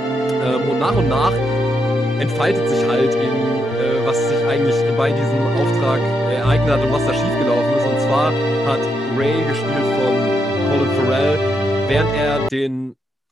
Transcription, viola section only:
0.00 0.88 A4 soft
0.92 2.29 G4 soft
2.31 3.67 G4 soft
3.69 5.04 A#4 soft
5.06 6.42 A#4 soft
6.45 7.79 G4 soft
7.82 11.88 G4 soft
11.93 12.48 A4 soft

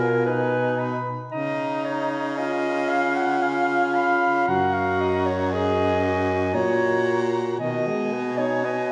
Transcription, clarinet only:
0.00 0.25 A#4 medium
0.26 1.03 B4 medium
1.32 1.87 D#5 loud
1.85 2.39 C#5 medium
2.38 2.91 D#5 medium
2.89 3.15 F5 loud
3.15 3.41 F#5 medium
3.42 4.50 F5 loud
4.48 4.75 F#5 loud
4.74 5.02 F5 medium
5.01 5.28 D#5 medium
5.26 5.54 C#5 medium
5.53 6.57 D#5 loud
6.55 7.32 C#5 medium
7.60 8.40 D#5 loud
8.38 8.66 C#5 medium
8.65 8.92 D#5 medium

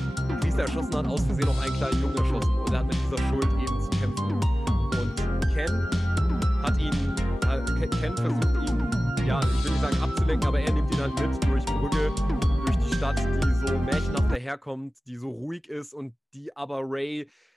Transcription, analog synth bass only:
0.17 0.35 C2 loud
0.42 0.59 C2 loud
0.67 0.85 C2 medium
0.92 1.10 C2 loud
1.17 1.35 A#1 medium
1.42 1.60 C2 loud
1.67 1.84 C2 medium
1.92 2.10 C2 loud
2.17 2.44 C3 loud
2.67 2.85 C2 loud
2.92 3.09 C2 loud
3.17 3.35 C2 loud
3.42 3.60 G1 loud
3.67 3.85 G1 loud
3.92 4.10 G1 loud
4.17 4.43 G2 loud
4.67 4.85 G1 medium
4.92 5.10 G1 loud
5.17 5.52 F1 loud
5.67 5.85 F1 loud
5.92 6.19 F1 loud
6.17 6.44 F2 loud
6.67 6.85 F1 loud
6.92 7.10 F1 loud
7.17 7.35 F1 medium
7.42 7.60 A#1 loud
7.67 7.85 A#1 loud
7.92 8.10 A#1 loud
8.17 8.43 A#2 loud
8.67 8.85 A#1 medium
8.92 9.10 A#1 loud
9.17 9.35 A#1 loud
9.42 9.60 C2 loud
9.67 9.85 C2 loud
9.92 10.10 C2 loud
10.17 10.35 C2 loud
10.42 10.59 C2 loud
10.67 10.85 C2 loud
10.92 11.10 C2 loud
11.17 11.35 C2 loud
11.42 11.60 G1 loud
11.67 11.85 G1 loud
11.92 12.10 G1 loud
12.17 12.35 G1 loud
12.42 12.59 G1 loud
12.67 12.85 G1 loud
12.92 13.19 G1 loud
13.17 13.52 F1 loud
13.67 13.85 F1 loud
13.92 14.10 F1 loud
14.17 14.35 F1 loud

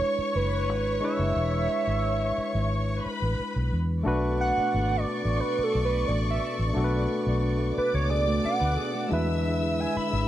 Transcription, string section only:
0.00 3.01 C#5 medium
0.00 3.01 C#6 medium
3.04 3.70 B4 medium
3.04 3.70 B5 medium
4.06 7.73 D5 medium
4.06 7.72 C#6 medium
7.76 9.08 D5 medium
7.76 9.08 D6 medium
9.10 10.27 E5 medium
9.10 10.27 E6 medium

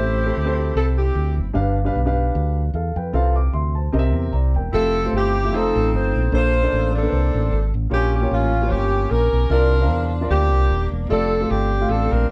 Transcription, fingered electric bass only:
0.00 0.30 A1 medium
0.37 0.70 D2 medium
0.75 1.09 C2 medium
1.15 1.39 D2 medium
1.37 1.53 F#1 medium
1.55 1.89 G1 loud
1.96 2.29 B1 medium
2.35 2.69 D2 medium
2.74 2.93 E2 medium
2.96 3.12 F2 medium
3.13 3.48 C2 medium
3.53 3.88 D2 medium
3.94 4.14 C2 medium
4.14 4.30 E2 medium
4.33 4.56 C2 medium
4.54 4.70 E1 medium
4.73 5.07 F1 loud
5.13 5.53 G1 medium
5.53 5.72 F1 loud
5.75 5.91 A1 medium
5.94 6.12 G1 medium
6.16 6.31 A#1 medium
6.32 6.66 A#1 loud
6.73 7.06 A1 medium
7.12 7.31 C2 medium
7.34 7.49 A1 medium
7.52 7.71 G#1 loud
7.74 7.89 A1 medium
7.91 8.25 A#1 loud
8.31 8.72 A1 medium
8.71 9.05 G1 loud
9.11 9.30 A#1 medium
9.33 9.48 B1 medium
9.50 9.90 C2 loud
9.90 10.24 E2 loud
10.30 10.52 D2 medium
10.52 10.67 C2 medium
10.69 10.88 D#1 medium
10.92 11.07 E1 medium
11.10 11.44 F1 loud
11.51 11.84 G1 medium
11.89 12.08 A1 medium
12.12 12.27 A#1 medium

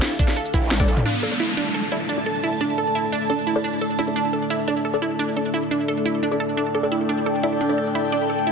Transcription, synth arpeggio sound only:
0.02 0.11 E4 loud
0.19 0.33 D4 loud
0.37 0.46 A4 medium
0.54 0.59 E4 loud
0.71 0.80 D4 medium
0.88 0.98 A4 medium
1.05 1.19 D4 loud
1.23 1.32 A4 medium
1.40 1.49 E4 loud
1.57 1.71 D4 loud
1.74 1.84 A4 medium
1.92 2.01 E4 loud
2.09 2.23 D4 loud
2.26 2.35 A4 medium
2.43 2.53 E4 loud
2.61 2.75 D4 loud
2.78 2.87 A4 medium
2.95 3.04 E4 loud
3.12 3.26 D4 loud
3.30 3.39 A4 medium
3.47 3.56 E4 loud
3.64 3.78 D4 medium
3.81 3.91 A4 medium
3.99 4.08 E4 loud
4.16 4.30 D4 loud
4.33 4.42 A4 medium
4.50 4.60 E4 loud
4.68 4.82 D4 loud
4.85 4.94 A4 medium
5.02 5.11 E4 loud
5.19 5.33 D4 loud
5.37 5.46 A4 medium
5.54 5.63 E4 loud
5.71 5.85 D4 loud
5.88 5.98 A4 medium
6.05 6.15 E4 loud
6.23 6.37 D4 loud
6.40 6.49 A4 medium
6.57 6.71 D4 loud
6.75 6.84 A4 medium
6.92 7.01 E4 loud
7.09 7.23 D4 loud
7.26 7.36 A4 medium
7.43 7.53 E4 loud
7.61 7.75 D4 loud
7.78 7.87 A4 medium
7.95 8.04 E4 loud
8.12 8.26 D4 loud
8.30 8.39 A4 medium
8.47 8.51 E4 loud

